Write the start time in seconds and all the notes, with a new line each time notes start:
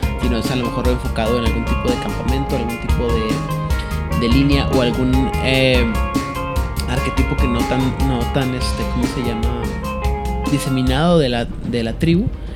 Already playing: G#3 C#4
0.02 C#2 C#3 F4 A#4, kick, closed hi-hat
0.22 C#2 F3 C#5, kick, closed hi-hat
0.44 C#3 C#4, snare, closed hi-hat
0.63 C#3 F3 C5, closed hi-hat
0.84 A#3 A#4, kick, snare, closed hi-hat
1.05 C#2 C#4, closed hi-hat
1.25 C#2 F4 C#5, closed hi-hat
1.45 C#3 F4 A#4, kick, closed hi-hat
1.66 C#2 F3 C#5, kick, closed hi-hat
1.87 C#4 G#4, snare, closed hi-hat
1.97 C#3
2.07 G#1 F3 A#4, snare, closed hi-hat
2.28 A#3 G#4, kick, closed hi-hat
2.49 C#2 C#4, snare, closed hi-hat
2.69 F4, closed hi-hat
2.88 D#2 D#3 G#4 A#4, kick, closed hi-hat
3.08 D#2 G#3 C#5, kick, snare, closed hi-hat
3.29 D#3 G#4, snare, closed hi-hat
3.49 D#3 G#3 C5, closed hi-hat
3.70 C#4 A#4, kick, snare, closed hi-hat
3.91 D#2 G#4, closed hi-hat
4.11 D#2 G4 C#5, closed hi-hat
4.30 D#3 F4 A#4, kick, closed hi-hat
4.41 G#4
4.51 D#2 G#3 C#5, kick, closed hi-hat
4.71 G#4, snare, closed hi-hat
4.82 D#3
4.91 A#1 G#3 A#4, closed hi-hat
5.13 C#4 G#4, kick, closed hi-hat
5.32 D#2 F4, closed hi-hat
5.44 G#4
5.54 G4, closed hi-hat
5.74 C#2 C#3 F3 A#3 C#4 F4 A#4, kick, closed hi-hat
5.95 C#2 F3 C#5, kick, closed hi-hat
6.15 C#3 C#4, snare, closed hi-hat
6.35 C#3 F3 C5, closed hi-hat
6.56 A#3 A#4, kick, snare, closed hi-hat
6.76 C#2 C#4, closed hi-hat
6.96 C#2 F4 C#5, snare, closed hi-hat
7.17 C#3 F4 A#4, kick, closed hi-hat
7.37 C#2 F3 C#5, kick, closed hi-hat
7.59 C#4 G#4, snare, closed hi-hat
7.69 C#3
7.79 G#1 F3 A#4, snare, closed hi-hat
8.00 A#3 G#4, kick, closed hi-hat
8.20 C#2 C#4, closed hi-hat
8.41 F4, closed hi-hat
8.60 C#2 C#3 C5, kick, crash
8.81 C2 F3, kick, closed hi-hat
9.01 C4 A#4, snare, closed hi-hat
9.12 C#3
9.22 C#4 G#4, closed hi-hat
9.42 F3, kick, closed hi-hat
9.62 C#2 C#4 A#4, snare, closed hi-hat
9.82 C#2 F3 C5, closed hi-hat
10.02 C#2 C#3 G#4, kick, closed hi-hat
10.25 C2 F3, kick, closed hi-hat
10.44 C4 C5, snare, closed hi-hat
10.54 C#3
10.65 C#4 F5, closed hi-hat
10.86 F3, kick, closed hi-hat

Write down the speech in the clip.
sino es a lo mejor enfocado en algún tipo de campamento, algún tipo de, de línea o algún... Eh, arquetipo que no tan, no tan, este, ¿cómo se llama? Diseminado de la, de la tribu,